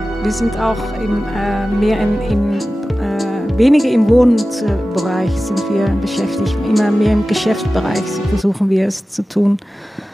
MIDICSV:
0, 0, Header, 1, 7, 480
1, 0, Start_track
1, 0, Tempo, 594059
1, 1864, Time_signature, 4, 2, 24, 8
1, 6807, End_track
2, 0, Start_track
2, 0, Title_t, "Felt piano"
2, 0, Program_c, 0, 0
2, 0, Control_c, 0, 64, 127
2, 0, Note_on_c, 0, 64, 76
2, 0, Note_on_c, 0, 66, 79
2, 0, Note_on_c, 0, 67, 72
2, 81, Note_off_c, 0, 64, 0
2, 186, Note_off_c, 0, 66, 0
2, 186, Note_on_c, 0, 66, 65
2, 413, Note_off_c, 0, 66, 0
2, 427, Note_off_c, 0, 67, 0
2, 427, Note_on_c, 0, 67, 66
2, 562, Note_off_c, 0, 67, 0
2, 664, Note_on_c, 0, 66, 64
2, 892, Note_off_c, 0, 66, 0
2, 902, Note_on_c, 0, 64, 70
2, 1131, Note_off_c, 0, 64, 0
2, 1146, Note_on_c, 0, 67, 78
2, 1373, Note_off_c, 0, 67, 0
2, 1387, Note_on_c, 0, 66, 65
2, 1613, Note_off_c, 0, 66, 0
2, 1622, Note_on_c, 0, 71, 82
2, 1851, Note_off_c, 0, 71, 0
2, 1864, Note_on_c, 0, 61, 77
2, 1874, Control_c, 0, 64, 0
2, 2001, Note_off_c, 0, 61, 0
2, 2013, Control_c, 0, 64, 127
2, 2104, Note_on_c, 0, 64, 67
2, 2332, Note_off_c, 0, 64, 0
2, 2343, Note_on_c, 0, 69, 66
2, 2480, Note_off_c, 0, 69, 0
2, 2583, Note_on_c, 0, 64, 65
2, 2811, Note_off_c, 0, 64, 0
2, 2825, Note_on_c, 0, 61, 65
2, 3052, Note_off_c, 0, 61, 0
2, 3065, Note_on_c, 0, 64, 83
2, 3201, Note_off_c, 0, 64, 0
2, 3304, Note_on_c, 0, 61, 66
2, 3441, Note_off_c, 0, 61, 0
2, 3546, Note_on_c, 0, 64, 62
2, 3773, Note_off_c, 0, 64, 0
2, 3783, Note_on_c, 0, 69, 78
2, 3920, Note_off_c, 0, 69, 0
2, 4023, Note_on_c, 0, 64, 68
2, 4252, Note_off_c, 0, 64, 0
2, 4263, Note_on_c, 0, 61, 65
2, 4491, Note_off_c, 0, 61, 0
2, 4503, Note_on_c, 0, 64, 88
2, 4640, Note_off_c, 0, 64, 0
2, 4743, Note_on_c, 0, 61, 74
2, 4880, Note_off_c, 0, 61, 0
2, 4982, Note_on_c, 0, 64, 65
2, 5211, Note_off_c, 0, 64, 0
2, 5221, Note_on_c, 0, 69, 70
2, 5359, Note_off_c, 0, 69, 0
2, 5462, Note_on_c, 0, 64, 67
2, 5690, Note_off_c, 0, 64, 0
2, 5702, Note_on_c, 0, 64, 81
2, 5714, Control_c, 0, 64, 0
2, 5870, Control_c, 0, 64, 127
2, 5931, Note_off_c, 0, 64, 0
2, 5945, Note_on_c, 0, 66, 96
2, 6081, Note_off_c, 0, 66, 0
2, 6188, Note_on_c, 0, 64, 68
2, 6323, Note_off_c, 0, 64, 0
2, 6425, Note_on_c, 0, 66, 72
2, 6653, Note_off_c, 0, 66, 0
2, 6669, Note_on_c, 0, 67, 73
2, 6803, Note_off_c, 0, 67, 0
2, 6807, End_track
3, 0, Start_track
3, 0, Title_t, "Analog synth pad"
3, 0, Program_c, 1, 89
3, 0, Note_on_c, 1, 52, 64
3, 0, Note_on_c, 1, 55, 75
3, 0, Note_on_c, 1, 59, 62
3, 0, Note_on_c, 1, 78, 77
3, 1863, Note_off_c, 1, 52, 0
3, 1863, Note_on_c, 1, 57, 69
3, 2302, Note_on_c, 1, 71, 68
3, 2315, Note_on_c, 1, 64, 75
3, 3162, Note_off_c, 1, 78, 0
3, 3400, Note_off_c, 1, 55, 0
3, 3400, Note_off_c, 1, 59, 0
3, 3594, Note_on_c, 1, 73, 82
3, 5702, Note_on_c, 1, 52, 79
3, 5704, Note_off_c, 1, 57, 0
3, 5896, Note_on_c, 1, 59, 85
3, 6045, Note_on_c, 1, 55, 84
3, 6328, Note_off_c, 1, 64, 0
3, 6758, Note_on_c, 1, 78, 73
3, 6807, Note_off_c, 1, 52, 0
3, 6807, Note_off_c, 1, 55, 0
3, 6807, Note_off_c, 1, 59, 0
3, 6807, Note_off_c, 1, 71, 0
3, 6807, Note_off_c, 1, 73, 0
3, 6807, Note_off_c, 1, 78, 0
3, 6807, End_track
4, 0, Start_track
4, 0, Title_t, "Detuned saw bass"
4, 0, Program_c, 2, 39
4, 0, Note_on_c, 2, 28, 79
4, 1840, Note_off_c, 2, 28, 0
4, 6807, End_track
5, 0, Start_track
5, 0, Title_t, "Riser"
5, 0, Program_c, 3, 103
5, 1863, Note_on_c, 3, 60, 67
5, 6807, Note_off_c, 3, 60, 0
5, 6807, End_track
6, 0, Start_track
6, 0, Title_t, "Swell"
6, 0, Program_c, 4, 103
6, 903, Note_on_c, 4, 60, 69
6, 1863, Note_off_c, 4, 60, 0
6, 6807, End_track
7, 0, Start_track
7, 0, Title_t, "Drums"
7, 1863, Note_on_c, 9, 36, 85
7, 1943, Note_off_c, 9, 36, 0
7, 2103, Note_on_c, 9, 82, 50
7, 2184, Note_off_c, 9, 82, 0
7, 2343, Note_on_c, 9, 36, 93
7, 2424, Note_off_c, 9, 36, 0
7, 2582, Note_on_c, 9, 82, 54
7, 2663, Note_off_c, 9, 82, 0
7, 2823, Note_on_c, 9, 36, 88
7, 2903, Note_off_c, 9, 36, 0
7, 3063, Note_on_c, 9, 82, 53
7, 3144, Note_off_c, 9, 82, 0
7, 3302, Note_on_c, 9, 36, 89
7, 3383, Note_off_c, 9, 36, 0
7, 3541, Note_on_c, 9, 82, 56
7, 3622, Note_off_c, 9, 82, 0
7, 3782, Note_on_c, 9, 36, 94
7, 3863, Note_off_c, 9, 36, 0
7, 4022, Note_on_c, 9, 82, 52
7, 4103, Note_off_c, 9, 82, 0
7, 4262, Note_on_c, 9, 36, 96
7, 4343, Note_off_c, 9, 36, 0
7, 4501, Note_on_c, 9, 82, 59
7, 4582, Note_off_c, 9, 82, 0
7, 4741, Note_on_c, 9, 36, 96
7, 4822, Note_off_c, 9, 36, 0
7, 4983, Note_on_c, 9, 82, 55
7, 5063, Note_off_c, 9, 82, 0
7, 5222, Note_on_c, 9, 36, 94
7, 5302, Note_off_c, 9, 36, 0
7, 5465, Note_on_c, 9, 82, 63
7, 5546, Note_off_c, 9, 82, 0
7, 5702, Note_on_c, 9, 36, 95
7, 5783, Note_off_c, 9, 36, 0
7, 5944, Note_on_c, 9, 82, 55
7, 6025, Note_off_c, 9, 82, 0
7, 6183, Note_on_c, 9, 36, 101
7, 6264, Note_off_c, 9, 36, 0
7, 6426, Note_on_c, 9, 82, 63
7, 6507, Note_off_c, 9, 82, 0
7, 6664, Note_on_c, 9, 36, 107
7, 6745, Note_off_c, 9, 36, 0
7, 6807, End_track
0, 0, End_of_file